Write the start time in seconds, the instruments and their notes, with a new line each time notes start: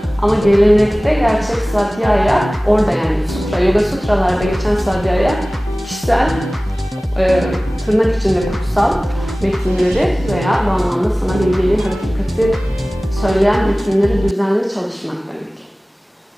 Already playing: violin section G4 G5
0.03 analog synth bass D2, tine electric piano F3 D4 E4 C5, kick, closed hi-hat, shaker
0.17 high conga, maracas
0.28 analog synth bass D2, open hi-hat, low conga, maracas, shaker
0.41 analog synth bass D1, tine electric piano F3 D4 E4 C5, closed hi-hat, shaker, maracas
0.53 kick, clap, closed hi-hat, shaker
0.66 analog synth bass A1
0.78 analog synth bass C2, open hi-hat, shaker, maracas
0.91 analog synth bass D1, closed hi-hat, shaker
1.03 tine electric piano F3 D4 E4 C5, kick, closed hi-hat, shaker
1.16 tine electric piano F3 D4 E4 C5, low conga, maracas
1.28 kick, clap, open hi-hat, shaker
1.42 closed hi-hat, high conga, maracas, shaker
1.53 kick, clap, closed hi-hat, shaker
1.66 tine electric piano F3 D4 E4 C5
1.78 open hi-hat, shaker
1.91 closed hi-hat, high conga, maracas, shaker
2.03 analog synth bass C2, tine electric piano E3 C4 D4 B4, violin section G4 G5, kick, closed hi-hat, shaker
2.16 high conga, maracas
2.28 analog synth bass C2, open hi-hat, low conga, maracas, shaker
2.41 analog synth bass C3, tine electric piano E3 C4 D4 B4, closed hi-hat, shaker, maracas
2.53 kick, clap, closed hi-hat, shaker
2.67 analog synth bass G2
2.78 analog synth bass G1, open hi-hat, shaker, maracas
2.92 analog synth bass C3, closed hi-hat, shaker
3.03 kick, closed hi-hat, shaker
3.16 maracas
3.28 analog synth bass C2, tine electric piano E3 C4 D4 B4, open hi-hat, maracas, shaker
3.41 tine electric piano E3 C4 D4 B4, closed hi-hat, high conga, maracas, shaker
3.53 kick, clap, closed hi-hat, shaker
3.66 tine electric piano E3 C4 D4 B4, low conga, maracas
3.78 analog synth bass G1, open hi-hat, maracas, shaker
3.91 closed hi-hat, high conga, maracas, shaker
4.03 analog synth bass F2, tine electric piano F3 A3 E4 G4, kick, closed hi-hat, maracas, shaker
4.16 high conga, maracas
4.28 analog synth bass F2, open hi-hat, low conga, maracas, shaker
4.41 analog synth bass F1, tine electric piano F3 A3 E4 G4, closed hi-hat, maracas, shaker
4.53 kick, clap, closed hi-hat, shaker
4.66 analog synth bass C2, maracas
4.78 analog synth bass C2, open hi-hat, maracas, shaker
4.91 analog synth bass F1, closed hi-hat, maracas, shaker
5.03 tine electric piano F3 A3 E4 G4, kick, closed hi-hat, shaker, maracas
5.16 tine electric piano F3 A3 E4 G4, low conga, maracas
5.28 kick, clap, open hi-hat, maracas, shaker
5.41 closed hi-hat, high conga, maracas, shaker
5.52 kick, clap, closed hi-hat, maracas, shaker
5.66 tine electric piano F3 A3 E4 G4, maracas
5.78 open hi-hat, shaker, maracas
5.91 closed hi-hat, high conga, maracas, shaker
6.03 analog synth bass C2, tine electric piano E3 C4 D4 B4, kick, closed hi-hat, maracas, shaker
6.17 high conga, maracas
6.28 analog synth bass C2, open hi-hat, low conga, maracas, shaker
6.41 analog synth bass C3, tine electric piano E3 C4 D4 B4, closed hi-hat, maracas, shaker
6.53 kick, clap, closed hi-hat, shaker
6.66 analog synth bass G2, maracas
6.78 analog synth bass G1, open hi-hat, maracas, shaker
6.91 analog synth bass C3, closed hi-hat, maracas, shaker
7.03 kick, closed hi-hat, maracas, shaker
7.17 maracas
7.28 analog synth bass C2, tine electric piano E3 C4 D4 B4, open hi-hat, shaker, maracas
7.41 tine electric piano E3 C4 D4 B4, closed hi-hat, high conga, maracas, shaker
7.53 kick, clap, closed hi-hat, shaker
7.66 tine electric piano E3 C4 D4 B4, low conga, maracas
7.78 analog synth bass G1, open hi-hat, shaker, maracas
7.91 closed hi-hat, high conga, shaker, maracas
8.03 analog synth bass D2, tine electric piano F3 D4 E4 C5, kick, closed hi-hat, maracas, shaker
8.16 high conga, maracas
8.28 analog synth bass D2, open hi-hat, low conga, maracas, shaker
8.41 analog synth bass D1, tine electric piano F3 D4 E4 C5, closed hi-hat, shaker, maracas
8.53 kick, clap, closed hi-hat, shaker, maracas
8.66 analog synth bass A1, maracas
8.78 analog synth bass C2, open hi-hat, shaker, maracas
8.91 analog synth bass D1, closed hi-hat, shaker, maracas
9.03 tine electric piano F3 D4 E4 C5, kick, closed hi-hat, reverse cymbal, shaker, maracas
9.16 tine electric piano F3 D4 E4 C5, low conga, maracas
9.28 kick, clap, open hi-hat, maracas, shaker
9.41 analog synth bass F2, closed hi-hat, high conga, maracas, shaker
9.53 kick, clap, closed hi-hat, maracas, shaker
9.66 tine electric piano F3 D4 E4 C5, maracas
9.78 analog synth bass D1, snare, open hi-hat, shaker, maracas
9.92 analog synth bass D1, closed hi-hat, high conga, shaker, maracas
10.03 analog synth bass C2, tine electric piano E3 C4 D4 B4, violin section D4 D5, kick, closed hi-hat, crash, shaker, maracas
10.17 high conga, maracas
10.28 analog synth bass C2, open hi-hat, low conga, shaker, maracas
10.41 analog synth bass C3, tine electric piano E3 C4 D4 B4, closed hi-hat, maracas, shaker
10.53 horn section A4, kick, clap, closed hi-hat, maracas, shaker
10.66 analog synth bass G2, maracas
10.78 analog synth bass G1, open hi-hat, shaker, maracas
10.91 analog synth bass C3, closed hi-hat, maracas, shaker
11.03 kick, closed hi-hat, shaker, maracas
11.17 maracas
11.28 analog synth bass C2, tine electric piano E3 C4 D4 B4, open hi-hat, maracas, shaker
11.41 tine electric piano E3 C4 D4 B4, closed hi-hat, high conga, maracas, shaker
11.53 kick, clap, closed hi-hat, maracas, shaker
11.66 tine electric piano E3 C4 D4 B4, low conga, maracas
11.78 analog synth bass G1, horn section A4, open hi-hat, maracas, shaker
11.85 closed hi-hat
11.91 closed hi-hat, high conga, maracas, shaker
12.03 analog synth bass F2, tine electric piano F3 A3 E4 G4, kick, closed hi-hat, maracas, shaker
12.16 high conga, maracas
12.28 analog synth bass F2, open hi-hat, low conga, maracas, shaker
12.41 analog synth bass F1, tine electric piano F3 A3 E4 G4, closed hi-hat, maracas, shaker
12.53 horn section C5, kick, clap, closed hi-hat, maracas, shaker
12.66 analog synth bass C2, maracas
12.78 analog synth bass C2, open hi-hat, maracas, shaker
12.90 analog synth bass F1, closed hi-hat, maracas, shaker
13.03 tine electric piano F3 A3 E4 G4, kick, closed hi-hat, maracas, shaker
13.15 tine electric piano F3 A3 E4 G4, low conga, maracas
13.28 kick, clap, open hi-hat, maracas, shaker
13.41 closed hi-hat, high conga, maracas, shaker
13.53 tine electric piano F3 A3 E4 G4, kick, clap, closed hi-hat, maracas, shaker
13.66 maracas
13.78 open hi-hat, maracas, shaker
13.85 closed hi-hat
13.91 closed hi-hat, high conga, maracas, shaker
14.03 analog synth bass C2, tine electric piano E3 C4 D4 B4, kick, closed hi-hat, maracas, shaker
14.16 high conga, maracas
14.28 low conga